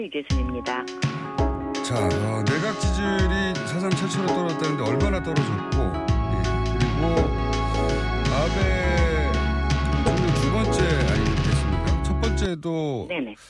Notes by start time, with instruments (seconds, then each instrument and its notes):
0.30 synth texture F#3 F#4, harp C#4, kick, closed hi-hat
0.66 harp F#4, closed hi-hat
0.88 closed hi-hat
1.02 harp C#4, snare, closed hi-hat
1.24 harp G#4
1.38 felt piano C#4 D#4 E4 G#4, kick, closed hi-hat
1.60 harp C#4
1.75 harp C#5, closed hi-hat
1.95 felt piano C#4 E4 G#4 D#5, closed hi-hat
2.11 harp F#4, snare, closed hi-hat
2.47 harp C#4, snare, open hi-hat
2.69 harp G#4
2.83 kick, closed hi-hat
3.05 harp E4
3.19 harp C#4, kick, closed hi-hat
3.55 harp F#4, snare, closed hi-hat
3.91 harp C#4, snare, closed hi-hat
4.13 harp G#4, snare
4.27 felt piano C#4 D#4 E4 G#4, closed hi-hat
4.49 harp C#4, closed hi-hat
4.64 harp C#5, closed hi-hat
4.84 felt piano C#4 D#4 E4 G#4, closed hi-hat
5.00 harp F#4, kick, closed hi-hat
5.36 harp C#4, snare, closed hi-hat
5.58 harp G#4
5.72 kick, closed hi-hat
5.94 harp E4
6.08 fingered electric bass A1, string section A3 E5 G#5 C#6, harp C#4, kick, closed hi-hat
6.44 harp F#4, closed hi-hat
6.66 closed hi-hat
6.80 harp C#4, snare, closed hi-hat
7.02 harp G#4
7.16 fingered electric bass A1, felt piano B3 C#4 E4 G#4, kick, closed hi-hat
7.38 harp C#4
7.53 harp C#5, closed hi-hat
7.74 felt piano B3 C#4 E4 G#4, closed hi-hat
7.89 harp F#4, snare, closed hi-hat
8.25 harp C#4, snare, open hi-hat
8.47 harp G#4
8.61 fingered electric bass A1, kick, closed hi-hat
8.83 fingered electric bass C#2, harp E4
8.97 harp C#4, kick, closed hi-hat
9.34 harp F#4, snare, closed hi-hat
9.70 harp C#4, snare, closed hi-hat
9.92 harp G#4, snare
10.06 fingered electric bass A1, felt piano B3 C#4 E4 G#4, snare, closed hi-hat
10.17 snare, closed hi-hat
10.28 harp C#4, snare, closed hi-hat
10.35 snare, closed hi-hat
10.42 harp C#5, closed hi-hat
10.63 felt piano B3 C#4 E4 G#4, closed hi-hat
10.79 fingered electric bass C#2, harp F#4, snare, closed hi-hat
10.90 snare, closed hi-hat
11.00 snare, closed hi-hat
11.08 snare, closed hi-hat
11.15 fingered electric bass E1, harp C#4, snare, closed hi-hat
11.26 snare, closed hi-hat
11.36 harp G#4, snare, closed hi-hat
11.44 snare, closed hi-hat
11.51 fingered electric bass C#2, snare, closed hi-hat
11.72 fingered electric bass E1, harp E4
11.87 fingered electric bass C#2, synth texture E3 E4, harp C#4, kick, closed hi-hat
12.23 harp F#4, closed hi-hat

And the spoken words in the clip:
유재순입니다. 자, 어, 내각 지지율이 사상 최초로 떨어졌다는데 얼마나 떨어졌고, 예, 그리고 아베 그 총리가 두 번째 아니겠습니까? 첫 번째도 네네.